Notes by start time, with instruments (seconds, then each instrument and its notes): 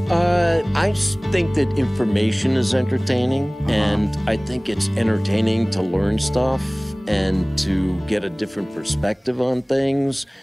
0.06 fingered electric bass G1, steel-string acoustic guitar G3 A3 D4 A4
0.34 steel-string acoustic guitar A3 D4 A4
0.64 fingered electric bass G1, steel-string acoustic guitar G3 A3 D4 A4
1.22 fingered electric bass G1, steel-string acoustic guitar G3 A3 D4 A4
1.81 steel-string acoustic guitar G3 A3 D4 A4
2.09 fingered electric bass G2, steel-string acoustic guitar A3 D4 A4
2.41 fingered electric bass G2, steel-string acoustic guitar G3 A3 D4 A4
2.70 fingered electric bass G2, steel-string acoustic guitar A3 D4 A4
2.98 steel-string acoustic guitar G3 A3 D4 A4
3.28 steel-string acoustic guitar A3 D4 A4
3.60 fingered electric bass D2
3.86 steel-string acoustic guitar A3 D4 A4
4.16 steel-string acoustic guitar G3 A3 D4 A4
4.75 fingered electric bass G2, steel-string acoustic guitar G3 A3 D4 A4
5.04 fingered electric bass G2, steel-string acoustic guitar A3 D4 A4
5.34 steel-string acoustic guitar G3 A3 D4 A4
5.64 steel-string acoustic guitar A3 D4 A4
5.94 fingered electric bass D2
6.23 steel-string acoustic guitar A3 D4 A4
6.52 steel-string acoustic guitar G3 A3 D4 A4
7.08 fingered electric bass D2, steel-string acoustic guitar D3 F#3 A3 D4 E4
7.38 steel-string acoustic guitar A3 D4 E4
7.68 steel-string acoustic guitar F#3 A3 D4 E4
7.98 steel-string acoustic guitar A3 D4 E4
8.57 steel-string acoustic guitar A3 D4 E4
8.90 fingered electric bass D2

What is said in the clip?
Uh, I think that information is entertaining, and I think it's entertaining to learn stuff and to get a different perspective on things,